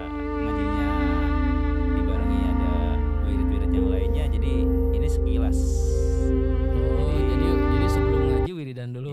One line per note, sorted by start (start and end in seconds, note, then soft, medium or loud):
0.00 8.46 G1 medium
0.00 8.46 D2 medium
0.00 8.46 C4 medium
0.00 2.16 D4 loud
0.00 3.09 A4 medium
1.25 8.46 G4 medium
2.14 3.37 A#3 medium
3.77 8.46 A#4 medium
4.56 8.46 A#4 medium
5.82 7.04 C4 medium
7.03 8.46 D4 loud
7.69 8.46 G2 soft